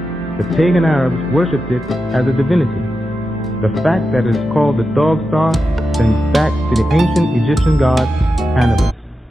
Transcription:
0.00 0.36 F3 loud
0.00 1.86 F3 medium
0.00 1.86 A3 medium
0.00 0.37 C4 loud
0.00 5.50 E4 medium
0.00 0.37 G4 loud
0.00 1.85 G4 medium
0.00 0.37 A4 loud
0.00 7.93 C5 medium
0.00 0.38 E5 loud
0.50 1.79 F3 medium
0.50 1.79 C4 medium
0.50 1.80 G4 medium
0.50 0.57 G#4 medium
0.50 1.80 D5 loud
0.58 1.83 A4 medium
1.88 3.39 A2 medium
1.88 5.50 G3 medium
1.88 3.40 A3 medium
1.88 5.50 C4 medium
1.88 3.40 G4 medium
1.88 8.74 A4 medium
1.88 3.40 C5 medium
1.88 3.41 E5 loud
3.74 4.28 A2 medium
3.74 4.28 A3 medium
3.74 4.28 G4 medium
3.74 4.29 C5 medium
3.74 4.29 E5 loud
4.32 5.45 A2 medium
4.32 5.45 A3 medium
4.32 5.46 G4 medium
4.32 5.46 C5 medium
4.32 5.47 D5 loud
5.53 7.18 D2 loud
5.53 6.85 D3 loud
5.53 8.07 D3 medium
5.53 7.95 F3 medium
5.53 6.85 A3 loud
5.53 7.95 D4 medium
5.53 5.62 E4 medium
5.53 6.86 C5 loud
5.53 7.95 E5 medium
5.53 6.86 E5 loud
5.53 kick loud
5.53 closed hi-hat medium
5.61 6.89 F4 loud
5.78 cross-stick loud
5.94 7.97 F3 medium
5.94 7.73 A5 medium
5.94 closed hi-hat medium
6.35 6.87 C6 loud
6.35 snare loud
6.35 closed hi-hat medium
6.76 closed hi-hat medium
6.91 6.99 G#5 medium
6.98 7.97 D3 medium
6.98 7.97 A3 medium
6.98 7.05 E4 medium
6.98 7.98 C5 medium
6.98 7.98 E5 medium
6.98 8.00 A5 loud
7.06 8.01 F4 medium
7.16 7.55 A2 loud
7.16 closed hi-hat medium
7.57 8.19 D#2 loud
7.57 8.34 E6 medium
7.57 kick medium
7.57 closed hi-hat medium
7.97 8.78 D#3 medium
7.97 8.78 F#3 medium
7.97 8.78 C4 medium
7.97 8.78 D#4 medium
7.97 8.78 C5 medium
7.97 8.63 G#5 loud
7.97 snare loud
7.97 closed hi-hat medium
8.20 8.76 D#2 loud
8.20 kick loud
8.37 8.75 D#3 medium
8.37 8.76 A3 medium
8.37 8.88 F#4 medium
8.37 8.76 F#4 medium
8.37 8.76 C5 medium
8.37 8.77 D#5 medium
8.37 closed hi-hat medium
8.61 8.92 G5 medium
8.78 8.92 E1 loud
8.78 8.92 E3 loud
8.78 8.92 E3 medium
8.78 8.92 A#3 loud
8.78 8.92 A#3 medium
8.78 8.92 D4 medium
8.78 8.92 G4 medium
8.78 8.92 A#4 medium
8.78 8.92 D5 medium
8.78 8.92 E5 loud
8.78 8.92 C6 medium
8.78 kick loud
8.78 closed hi-hat medium

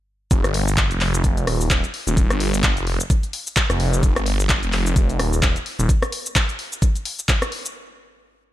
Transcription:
0.31 0.42 F1 loud
0.31 kick loud
0.31 closed hi-hat medium
0.31 shaker medium
0.44 0.89 G1 loud
0.44 cross-stick medium
0.44 closed hi-hat medium
0.44 shaker soft
0.54 open hi-hat loud
0.68 shaker medium
0.77 kick loud
0.77 clap loud
0.77 closed hi-hat medium
0.77 shaker medium
0.91 1.22 F1 loud
0.91 closed hi-hat medium
0.91 shaker soft
1.01 clap medium
1.01 open hi-hat medium
1.14 closed hi-hat soft
1.14 shaker medium
1.24 1.46 F1 loud
1.24 kick loud
1.24 closed hi-hat medium
1.24 shaker medium
1.37 closed hi-hat medium
1.37 shaker soft
1.47 1.82 D#1 loud
1.47 cross-stick medium
1.47 open hi-hat loud
1.61 shaker medium
1.70 kick loud
1.70 clap loud
1.70 closed hi-hat medium
1.70 shaker medium
1.84 closed hi-hat medium
1.84 shaker soft
1.94 open hi-hat loud
2.07 2.28 D#1 loud
2.07 closed hi-hat soft
2.07 shaker medium
2.17 kick loud
2.17 closed hi-hat medium
2.17 shaker medium
2.30 2.75 G1 loud
2.30 cross-stick medium
2.30 closed hi-hat medium
2.30 shaker soft
2.40 open hi-hat loud
2.54 shaker medium
2.64 kick loud
2.64 clap loud
2.64 closed hi-hat medium
2.64 shaker medium
2.77 2.98 F1 loud
2.77 closed hi-hat medium
2.77 shaker soft
2.87 open hi-hat loud
3.00 closed hi-hat soft
3.00 shaker medium
3.10 kick loud
3.10 closed hi-hat medium
3.10 shaker medium
3.23 closed hi-hat medium
3.23 shaker soft
3.33 open hi-hat loud
3.47 shaker medium
3.56 kick loud
3.56 clap loud
3.56 closed hi-hat medium
3.56 shaker medium
3.70 4.01 F1 loud
3.70 cross-stick medium
3.70 closed hi-hat medium
3.70 shaker soft
3.80 open hi-hat loud
3.93 closed hi-hat soft
3.93 shaker medium
4.03 4.14 F1 loud
4.03 kick loud
4.03 closed hi-hat medium
4.03 shaker medium
4.16 4.61 G1 loud
4.16 cross-stick medium
4.16 closed hi-hat soft
4.16 shaker soft
4.26 open hi-hat loud
4.40 shaker medium
4.49 kick loud
4.49 clap loud
4.49 closed hi-hat medium
4.49 shaker medium
4.63 4.95 F1 loud
4.63 closed hi-hat medium
4.63 shaker soft
4.73 clap medium
4.73 open hi-hat loud
4.86 closed hi-hat soft
4.86 shaker medium
4.96 5.18 F1 loud
4.96 kick loud
4.96 closed hi-hat medium
4.96 shaker medium
5.09 closed hi-hat medium
5.09 shaker soft
5.19 5.54 D#1 medium
5.19 cross-stick medium
5.19 open hi-hat loud
5.33 shaker medium
5.43 kick loud
5.43 clap loud
5.43 closed hi-hat medium
5.43 shaker medium
5.56 closed hi-hat medium
5.56 shaker soft
5.66 open hi-hat loud
5.79 5.88 D#1 medium
5.79 closed hi-hat soft
5.79 shaker medium
5.89 kick loud
5.89 closed hi-hat medium
5.89 shaker medium
6.02 cross-stick medium
6.02 closed hi-hat medium
6.02 shaker soft
6.12 open hi-hat loud
6.26 closed hi-hat soft
6.26 shaker medium
6.36 kick loud
6.36 clap loud
6.36 closed hi-hat medium
6.36 shaker medium
6.49 closed hi-hat medium
6.49 shaker soft
6.59 open hi-hat loud
6.72 closed hi-hat soft
6.72 shaker medium
6.82 kick loud
6.82 closed hi-hat medium
6.82 shaker medium
6.95 closed hi-hat medium
6.95 shaker soft
7.05 open hi-hat loud
7.19 closed hi-hat soft
7.19 shaker medium
7.29 kick loud
7.29 clap loud
7.29 closed hi-hat medium
7.29 shaker medium
7.42 cross-stick medium
7.42 closed hi-hat medium
7.42 shaker soft
7.52 open hi-hat loud
7.65 closed hi-hat soft
7.65 shaker medium

